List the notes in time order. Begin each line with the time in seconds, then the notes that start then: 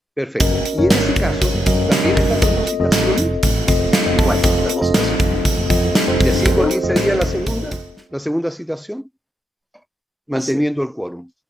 0.40 F#1 C#4 F#4 A#4 D#5, kick, closed hi-hat
0.65 closed hi-hat
0.77 F#1 C#4 F#4 A#4 C#5
0.90 G#1, snare, closed hi-hat
1.16 F#1, kick, closed hi-hat
1.42 kick, closed hi-hat
1.54 F#1
1.66 F#2 C#4 F#4 A#4 D#5, kick, closed hi-hat
1.92 snare, closed hi-hat
2.04 F#1 C#4 F#4 A#4 D#5
2.17 F1, kick, open hi-hat
2.30 F#1
2.42 F1 C4 F4 A4 D#5, kick, closed hi-hat
2.67 closed hi-hat
2.79 F1 C4 F4 A4 D#5
2.92 A1, snare, closed hi-hat
3.18 F1, closed hi-hat
3.43 A1, kick, closed hi-hat
3.68 F1 C4 F4 A4 D#5, kick, closed hi-hat
3.93 F5, snare, closed hi-hat
4.05 F1 C4 F4 A4 D#5
4.18 F1 A5, kick, open hi-hat
4.31 F#1
4.43 F1 C4 F4 A4 D#5, kick, closed hi-hat
4.69 closed hi-hat
4.80 F1 C4 F4 A4 D#5
4.94 A1, snare, closed hi-hat
5.20 F1, kick, closed hi-hat
5.45 kick, closed hi-hat
5.57 F1
5.69 F2 C4 F4 A4 D#5, kick, closed hi-hat
5.95 snare, closed hi-hat
6.07 F1 C4 F4 A4 C5
6.20 F1, kick, open hi-hat
6.33 F#1
6.45 F1 C4 F4 A4 C5, kick, closed hi-hat
6.71 closed hi-hat
6.83 F1 C4 F4 F#4 D#5
6.90 A4
6.96 A1, snare, closed hi-hat
7.21 F1, kick, closed hi-hat
7.46 A1, kick, closed hi-hat
7.71 F1 C4 F4 A4 D#5, kick, closed hi-hat
7.97 F1, snare
8.09 F1 C4 F4 A4 D#5
8.22 F2, mid tom
8.35 floor tom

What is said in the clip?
Perfecto. Y en ese caso, también está con dos citaciones, Igual, las dos citaciones. ya. De 5 a 15 días la segunda, la segunda citación, manteniendo el quórum.